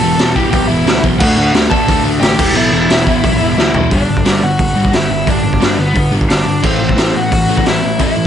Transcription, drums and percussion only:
0.19 snare, open hi-hat
0.36 kick
0.53 kick, open hi-hat
0.87 snare, open hi-hat
1.04 kick
1.20 kick, crash
1.54 snare, open hi-hat
1.71 kick
1.88 kick, open hi-hat
2.22 snare, open hi-hat
2.39 kick, crash
2.90 snare, open hi-hat
3.07 kick
3.24 kick, open hi-hat
3.59 snare
3.74 floor tom
3.91 kick, open hi-hat
4.17 kick
4.25 snare, open hi-hat
4.59 kick, open hi-hat
4.85 kick
4.93 snare, open hi-hat
5.27 kick, open hi-hat
5.53 kick
5.62 snare, open hi-hat
5.96 kick, open hi-hat
6.21 kick
6.30 snare, open hi-hat
6.64 kick, crash
6.89 kick
6.98 snare, open hi-hat
7.32 kick, open hi-hat
7.57 kick
7.66 snare, open hi-hat
7.99 kick, open hi-hat

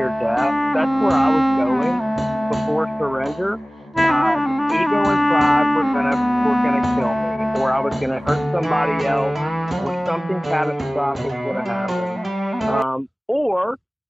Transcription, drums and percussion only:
0.37 riq, darbuka tek, frame drum
1.09 riq, darbuka dum, frame drum
1.81 riq, darbuka tek, frame drum
2.16 riq, darbuka dum, frame drum
2.52 riq, darbuka dum, frame drum
2.89 darbuka ka
3.24 riq, darbuka tek, frame drum
3.60 darbuka ka
3.96 riq, darbuka dum, frame drum
4.68 riq, darbuka tek, frame drum
5.04 riq, darbuka dum, frame drum
5.39 riq, darbuka dum, frame drum
6.12 riq, darbuka tek, frame drum
6.83 riq, frame drum, darbuka dum
7.01 riq
7.55 riq, darbuka tek, frame drum
7.91 riq, darbuka dum, frame drum
8.27 riq, frame drum, darbuka dum
8.99 riq, darbuka tek, frame drum
9.17 riq
9.71 riq, darbuka dum, frame drum
9.89 riq, darbuka ka
10.43 riq, darbuka tek, frame drum
10.63 riq
10.80 riq, frame drum, darbuka dum
11.15 riq, frame drum, darbuka dum
11.88 riq, darbuka tek, frame drum
12.06 riq
12.25 riq
12.61 riq, frame drum, darbuka dum
12.79 riq

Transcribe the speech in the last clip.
or death. That's where I was going before surrender. Uh, just ego and pride were gonna were gonna kill me, or I was gonna hurt somebody else, or something catastrophic would have happened, um, or